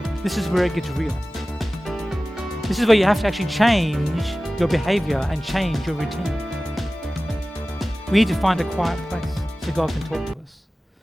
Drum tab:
HH |xxxxxxxxxxxxxxxx|xxxxxxxxxxxxxxxx|xxxxxxxxxxxxxxxx|xxxxxxxxxxxxxxxx|
SD |----o-----o-o---|----o-------o---|----o-----o-o---|----o-------o---|
T1 |-----o-o-----o--|-------o--------|-----o-o-----o--|-------o--------|
BD |o---o--oo---o---|o---o---o---o---|o---o--oo---o---|o---o---o---o---|

HH |xxxxxxxxxxxxxxxx|
SD |----o-----o-o---|
T1 |-----o-o-----o--|
BD |o---o--oo---o---|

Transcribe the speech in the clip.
This is where it gets real. This is where you have to actually change your behavior and change your routine. We need to find a quiet place so God can talk to us.